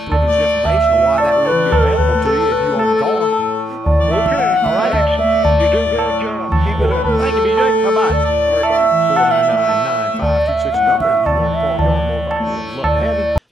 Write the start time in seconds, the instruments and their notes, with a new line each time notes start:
Already playing: tanpura A2 E3 A3
0.12 bansuri D5, tabla na, tabla ge
0.26 tanpura A3, harmonica D5
0.65 bansuri E5, tabla tin, tabla ge
0.79 harmonica E5
0.90 tanpura A2
1.18 bansuri D5, tabla na
1.31 harmonica D5
1.45 bansuri B4, tabla na
1.50 tanpura E3
1.72 bansuri A4, tabla na, tabla ge
1.86 harmonica A4
1.98 bansuri B4, tabla ge
2.14 tanpura A3
2.25 bansuri A4, tabla na
2.39 harmonica A4
2.52 bansuri B4
2.71 bansuri B4
2.76 tanpura A3, bansuri A4, tabla na
2.93 harmonica A4
3.04 bansuri A4
3.20 harmonica A4
3.32 tabla tin
3.38 tanpura A2
3.85 bansuri D5, tabla tin, tabla ge
3.99 tanpura E3, harmonica D5
4.11 bansuri E5, tabla na
4.26 harmonica E5, tabla ke
4.38 bansuri F#5, tabla te
4.53 harmonica F#5, tabla te
4.62 tanpura A3, bansuri E5
4.66 tabla ke
4.79 harmonica E5, tabla te
4.91 bansuri D5, tabla na, tabla ge
5.05 harmonica D5
5.18 bansuri E5, tabla te
5.23 tanpura A3
5.44 bansuri D5, tabla tin, tabla ge
5.59 harmonica D5
5.85 tanpura A2
5.99 tabla na
6.48 tanpura E3
6.52 tabla na, tabla ge
6.78 bansuri B4, tabla ge
6.85 bansuri A4
6.91 harmonica B4, bansuri B4
7.04 tanpura A3, bansuri A4, harmonica B4, tabla tin, tabla ge
7.18 harmonica A4
7.32 bansuri A4
7.45 harmonica A4
7.57 tabla na
7.68 tanpura A3
8.10 bansuri D5, tabla na, tabla ge
8.25 tanpura A2, harmonica D5
8.63 bansuri E5, tabla na
8.79 harmonica E5
8.90 tanpura E3
9.16 bansuri F#5, tabla na
9.30 bansuri E5, harmonica F#5
9.42 harmonica E5
9.50 tanpura A3, harmonica D5
9.57 harmonica E5
9.69 tabla tin
10.14 tanpura A3
10.21 bansuri D5, tabla tin, tabla ge
10.48 bansuri E5
10.73 tanpura A2, bansuri F#5, tabla te
10.87 tabla te
11.00 bansuri E5, tabla ke
11.13 tabla te
11.26 bansuri D5, tabla na, tabla ge
11.36 tanpura E3
11.54 bansuri E5
11.79 tanpura E3, bansuri D5, tabla tin, tabla ge
12.31 tabla na
12.40 tanpura A3
12.84 bansuri D5, tabla na, tabla ge
13.00 tanpura A3